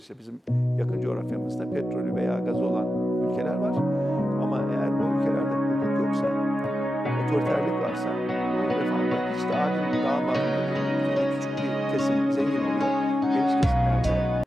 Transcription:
0.47 3.77 B2 medium
0.47 3.73 F#3 medium
0.47 3.73 B3 medium
0.47 13.59 D#4 medium
0.47 3.35 D#4 medium
0.47 3.73 B4 medium
0.47 7.01 D#5 medium
0.89 1.70 F#3 soft
1.30 2.11 B3 medium
1.71 2.52 F#3 soft
2.12 2.93 B3 soft
2.53 3.85 F#3 medium
2.94 3.85 B3 soft
3.35 3.77 D#4 soft
3.76 7.05 C#3 medium
3.76 7.02 G#3 medium
3.76 7.02 C#4 medium
3.76 6.63 D#4 medium
3.76 7.02 C#5 medium
4.18 4.98 G#3 medium
4.59 5.39 C#4 medium
4.99 5.81 G#3 soft
5.41 6.22 C#4 soft
5.82 7.14 G#3 soft
6.23 7.14 C#4 soft
6.64 7.06 D#4 medium
7.05 10.34 B2 medium
7.05 10.31 F#3 medium
7.05 10.31 B3 medium
7.05 9.93 D#4 medium
7.05 10.31 B4 medium
7.05 13.59 D#5 medium
7.46 8.28 F#3 medium
7.88 8.69 B3 medium
8.29 9.10 F#3 medium
8.70 9.51 B3 medium
9.11 10.43 F#3 soft
9.52 10.42 B3 soft
9.93 10.35 D#4 medium
10.34 13.63 C#3 medium
10.34 13.60 G#3 medium
10.34 13.60 C#4 medium
10.34 13.21 D#4 medium
10.34 13.60 C#5 medium
10.75 11.56 G#3 soft
11.16 11.97 C#4 medium
11.57 12.38 G#3 medium
11.98 12.79 C#4 soft
12.39 13.71 G#3 medium
12.81 13.71 C#4 soft
12.81 13.20 G#5 medium
13.22 14.44 D#4 soft
13.22 13.65 F#5 medium
13.63 13.99 B1 medium
13.63 14.44 B2 medium
13.63 14.44 F#3 medium
13.63 14.44 B3 medium
13.63 14.44 D#4 medium
13.63 14.44 B4 medium
13.63 14.44 D#5 medium
13.63 14.06 F5 loud
13.63 kick loud
13.63 closed hi-hat medium
14.04 14.40 B1 medium
14.04 14.44 B3 soft
14.04 14.44 D#5 medium
14.04 closed hi-hat medium

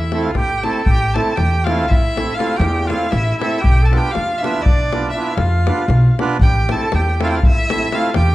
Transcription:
0.00 0.35 E2 medium
0.00 0.27 E4 medium
0.00 0.24 E5 medium
0.12 0.30 A3 medium
0.12 0.30 C4 soft
0.12 0.31 E4 soft
0.12 0.31 A4 medium
0.12 davul high medium
0.23 0.36 F4 medium
0.23 0.35 F5 medium
0.23 davul high soft
0.35 0.66 A1 loud
0.35 0.67 G4 medium
0.35 0.65 G5 loud
0.35 davul high medium
0.35 davul low soft
0.49 davul high soft
0.63 0.81 A3 medium
0.63 0.82 C4 medium
0.63 0.82 E4 medium
0.63 0.83 A4 medium
0.63 0.88 A4 medium
0.63 0.85 A5 medium
0.63 davul high soft
0.85 1.18 A1 medium
0.85 1.15 G5 loud
0.85 davul low medium
0.90 1.17 G4 medium
1.13 1.33 A3 medium
1.13 1.33 C4 medium
1.13 1.34 E4 medium
1.13 1.39 A4 medium
1.13 1.34 A4 medium
1.13 1.37 A5 medium
1.13 davul high medium
1.36 1.90 E2 medium
1.36 1.66 G4 medium
1.36 1.66 G5 loud
1.36 davul high medium
1.64 1.85 A3 medium
1.64 1.91 F4 medium
1.64 1.90 F5 medium
1.64 davul high medium
1.68 1.86 C4 medium
1.68 1.86 E4 medium
1.68 1.86 A4 medium
1.88 2.32 A1 medium
1.88 2.39 E4 medium
1.88 2.36 E5 loud
1.88 davul low medium
2.15 2.33 A3 medium
2.15 2.33 C4 medium
2.15 2.34 E4 medium
2.15 2.34 A4 medium
2.15 davul high medium
2.34 2.55 A3 medium
2.34 2.55 C4 medium
2.34 2.59 F4 medium
2.34 2.58 F5 loud
2.38 2.56 E4 medium
2.38 2.56 A4 medium
2.38 davul high medium
2.57 2.91 E2 loud
2.57 2.88 G4 medium
2.57 2.89 G5 medium
2.61 davul high medium
2.86 3.07 A3 medium
2.86 3.07 C4 medium
2.86 3.07 E4 medium
2.86 3.10 F4 medium
2.86 3.07 A4 medium
2.86 3.12 F5 medium
2.86 davul high medium
3.01 davul high soft
3.09 3.37 E4 medium
3.09 3.38 E5 medium
3.09 davul high medium
3.13 3.30 A1 loud
3.38 3.58 A3 medium
3.38 3.58 C4 medium
3.38 3.63 E4 medium
3.38 3.58 E4 medium
3.38 3.59 A4 medium
3.38 3.61 E5 medium
3.42 davul high medium
3.60 3.84 G4 medium
3.60 3.87 G5 loud
3.64 3.95 B1 medium
3.64 davul low medium
3.83 4.00 A4 medium
3.83 3.99 A5 medium
3.91 4.10 B3 medium
3.91 4.10 D4 medium
3.91 4.10 F4 soft
3.91 4.11 B4 medium
3.91 davul high medium
3.97 4.16 G4 medium
3.97 4.12 G5 loud
4.11 4.40 F5 loud
4.15 4.67 F2 medium
4.15 4.44 F4 medium
4.15 davul high medium
4.38 4.67 E4 medium
4.38 4.64 E5 medium
4.42 4.61 B3 medium
4.42 4.61 D4 medium
4.42 4.62 F4 medium
4.42 4.62 B4 medium
4.42 davul high medium
4.62 5.01 D4 medium
4.62 5.10 D5 loud
4.62 davul low loud
4.67 5.09 B1 medium
4.92 5.11 B3 medium
4.92 5.10 D4 medium
4.92 5.11 F4 medium
4.92 5.11 B4 medium
4.92 davul high medium
5.11 5.36 E5 medium
5.16 5.33 B3 medium
5.16 5.33 D4 medium
5.16 5.39 E4 medium
5.16 5.33 F4 soft
5.16 5.34 B4 medium
5.35 5.69 F2 loud
5.35 6.19 F4 medium
5.35 6.17 F5 medium
5.35 davul high medium
5.67 5.85 B3 medium
5.67 5.85 D4 medium
5.67 5.85 F4 medium
5.67 5.85 B4 medium
5.67 davul high medium
5.79 davul high soft
5.88 6.06 B1 loud
5.88 davul high medium
6.19 6.37 B3 medium
6.19 6.37 D4 medium
6.19 6.37 F4 medium
6.19 6.38 B4 loud
6.19 davul high medium
6.39 6.71 A1 medium
6.39 6.73 G5 loud
6.39 davul low medium
6.43 6.76 G4 medium
6.69 6.88 A3 medium
6.69 6.88 C4 soft
6.69 6.89 E4 medium
6.69 6.89 A4 medium
6.69 6.96 A5 loud
6.69 davul high medium
6.74 6.97 A4 medium
6.92 7.46 E2 medium
6.92 7.22 G4 medium
6.92 7.23 G5 loud
6.92 davul high medium
7.20 7.39 A3 medium
7.20 7.39 C4 medium
7.20 7.39 E4 medium
7.20 7.31 F4 medium
7.20 7.40 A4 medium
7.20 davul high medium
7.24 7.31 F5 medium
7.29 7.44 F4 medium
7.29 7.33 G4 medium
7.29 7.37 G5 medium
7.36 7.46 F5 medium
7.43 7.88 A1 medium
7.43 7.96 E4 medium
7.43 7.96 E5 loud
7.43 davul low loud
7.70 7.88 A3 medium
7.70 7.88 C4 soft
7.70 7.89 E4 soft
7.70 7.89 A4 medium
7.70 davul high medium
7.92 8.10 A3 medium
7.92 8.10 C4 medium
7.92 8.10 E4 medium
7.92 8.16 F4 medium
7.92 8.11 A4 medium
7.92 8.15 F5 loud
7.92 davul high medium
8.14 8.34 E2 loud
8.14 8.34 G4 medium
8.14 8.34 G5 medium
8.14 davul high medium

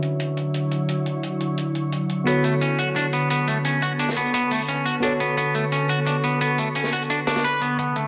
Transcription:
0.00 2.24 D3 medium
0.00 7.75 D3 medium
0.00 2.24 F#3 medium
0.00 2.24 D4 medium
0.00 2.24 E4 medium
0.00 2.25 F#4 medium
0.00 2.26 C#5 medium
0.00 2.27 E5 medium
0.00 7.75 C#6 medium
0.00 closed hi-hat medium
0.20 closed hi-hat medium
0.37 closed hi-hat medium
0.54 closed hi-hat medium
0.72 closed hi-hat medium
0.89 closed hi-hat medium
1.06 closed hi-hat medium
1.23 closed hi-hat medium
1.41 closed hi-hat medium
1.58 closed hi-hat medium
1.75 closed hi-hat medium
1.92 closed hi-hat medium
2.10 closed hi-hat medium
2.24 4.99 B3 medium
2.24 2.43 B3 medium
2.24 7.75 B3 medium
2.24 5.00 F#4 medium
2.24 7.75 A4 medium
2.24 5.01 A4 medium
2.24 closed hi-hat medium
2.29 5.02 C#5 medium
2.44 2.54 A3 medium
2.44 closed hi-hat medium
2.61 2.78 C#4 medium
2.61 closed hi-hat medium
2.79 2.88 F#4 medium
2.79 closed hi-hat medium
2.96 3.05 D4 medium
2.96 closed hi-hat medium
3.13 3.29 B3 medium
3.13 closed hi-hat medium
3.30 3.47 B3 medium
3.30 closed hi-hat medium
3.48 3.57 A3 medium
3.48 closed hi-hat medium
3.65 3.82 C#4 medium
3.65 closed hi-hat medium
3.82 3.92 F#4 medium
3.82 closed hi-hat medium
3.99 4.09 D4 medium
3.99 closed hi-hat medium
4.09 snare medium
4.16 4.32 B3 medium
4.16 closed hi-hat medium
4.26 closed hi-hat soft
4.34 4.50 B3 loud
4.34 closed hi-hat medium
4.51 4.61 A3 medium
4.51 closed hi-hat medium
4.51 open hi-hat medium
4.68 4.85 C#4 medium
4.68 closed hi-hat medium
4.86 4.95 F#4 medium
4.86 closed hi-hat medium
5.00 7.75 B3 medium
5.00 5.12 D4 medium
5.00 7.76 F#4 medium
5.00 7.77 A4 medium
5.00 closed hi-hat medium
5.05 7.78 C#5 medium
5.20 5.36 B3 medium
5.20 closed hi-hat medium
5.37 5.54 B3 loud
5.37 closed hi-hat medium
5.55 5.64 A3 medium
5.55 closed hi-hat medium
5.72 5.89 C#4 medium
5.72 closed hi-hat medium
5.89 5.99 F#4 medium
5.89 closed hi-hat medium
6.06 6.16 D4 medium
6.06 closed hi-hat medium
6.24 6.39 B3 medium
6.24 closed hi-hat medium
6.41 6.57 B3 loud
6.41 closed hi-hat medium
6.58 6.68 A3 medium
6.58 closed hi-hat medium
6.75 6.92 C#4 medium
6.75 closed hi-hat medium
6.84 snare medium
6.92 7.02 F#4 medium
6.92 closed hi-hat medium
7.02 closed hi-hat soft
7.10 7.19 D4 medium
7.10 closed hi-hat medium
7.27 7.43 D4 loud
7.27 snare loud
7.27 closed hi-hat medium
7.36 snare loud
7.36 closed hi-hat medium
7.44 7.60 B4 medium
7.44 closed hi-hat medium
7.62 7.77 B3 medium
7.62 closed hi-hat medium
7.79 8.07 B3 medium
7.79 7.95 B3 loud
7.79 8.07 E4 medium
7.79 8.07 C#5 medium
7.79 closed hi-hat medium
7.79 riser medium
7.96 8.05 A3 medium
7.96 closed hi-hat medium

